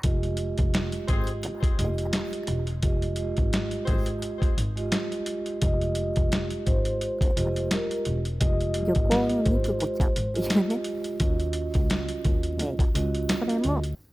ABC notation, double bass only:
X:1
M:4/4
L:1/16
Q:"Swing 16ths" 1/4=86
K:Fm
V:1 name="Double bass" clef=bass
F,,,3 F,,, z2 A,,,2 z2 F,,,2 z2 =E,,,2 | F,,,3 A,,, z2 A,,,2 z2 A,,,2 z4 | F,,,3 F,,, z2 A,,,2 z2 F,,,2 z2 =E,,,2 | F,,,3 A,,, z2 A,,,2 z2 A,,,2 z4 |
E,,3 D,, z2 E,,2 z2 D,,2 z2 =D,,2 |]